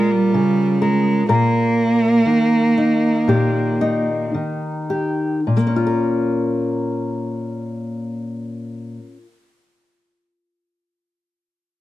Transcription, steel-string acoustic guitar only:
Already playing: A#2 F4 A#4
0.34 C#3
0.82 A#4
1.29 A#2 A#4
2.26 D#3
2.78 D#4
3.28 A#2 G4
3.81 D#4
4.34 D#3
4.90 G4
5.47 A#2
5.57 A#3
5.67 C#4
5.76 F4
5.87 A#4

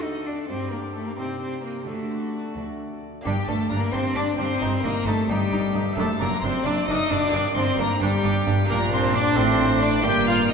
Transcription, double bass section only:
3.25 G1
3.49 G1
3.71 G1
3.93 G1
4.16 G1
4.39 G1
4.61 G1
4.84 G1
5.06 G1
5.29 G1
5.52 G1
5.75 G1
5.98 F#1
6.20 F#1
6.43 F#1
6.66 F#1
6.88 F#1
7.11 F#1
7.33 G1
7.56 G1
7.78 G1
8.01 G1
8.23 G1
8.47 G1
8.68 A#1
9.36 A1
10.04 G1

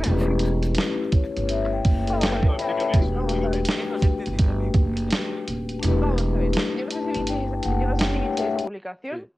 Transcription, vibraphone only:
0.01 A3 C#4
0.05 E4 G4
0.10 B4
1.14 C#5
1.50 E5
1.73 G5
2.09 A4
2.23 B4 G5
2.45 C#5 A5
2.58 E5 B5
2.81 G5
2.90 A3 D4
2.94 F#4 G4
2.98 B4
5.79 A3 D4
5.84 E4 G4
5.88 B4
6.92 A5
7.28 G5
7.65 F#5
7.98 A3 D4 G4 F#5 G5
8.03 C#5
8.37 E5

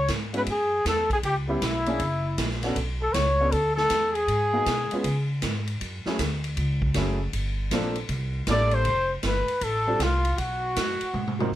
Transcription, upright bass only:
0.09 G#2
0.46 F#2
0.85 E2
1.23 C#2
1.62 B1
1.99 F#1
2.38 A#1
2.76 B1
3.14 C#2
3.52 D2
4.27 G#2
4.66 B2
4.91 muted upright bass stroke
5.04 C#3
5.42 G#2
5.81 F#2
6.05 muted upright bass stroke
6.19 D2
6.57 C#2
6.95 F#1
7.33 G1
7.71 A#1
8.09 C2
8.47 A1
8.85 F1
9.23 G1
9.49 muted upright bass stroke
9.61 A1
9.99 C2
10.38 B1
10.76 F#2
11.01 muted upright bass stroke
11.13 G#2
11.52 C3

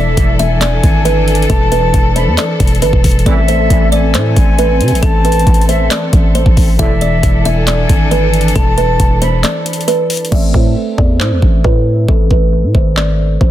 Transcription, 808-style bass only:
Already playing: E1
0.17 E1
0.84 G#1
1.50 E1
1.94 E1
2.27 E2
2.60 E1
2.82 G#1
2.93 E1
3.04 E1
3.26 A1
3.70 A1
4.14 A2
4.36 A1
4.81 C3
4.92 A1
5.03 A1
5.47 A1
6.13 A1
6.46 A1
6.57 A1
6.79 E1
7.23 E1
7.89 G#1
8.56 E1
9.00 E1
10.32 A1
10.54 A2
10.98 E2
11.20 A2
11.31 E2
11.42 A1
11.64 A2
12.08 A1
12.31 A1
12.64 A2
12.75 G#1
13.41 A1

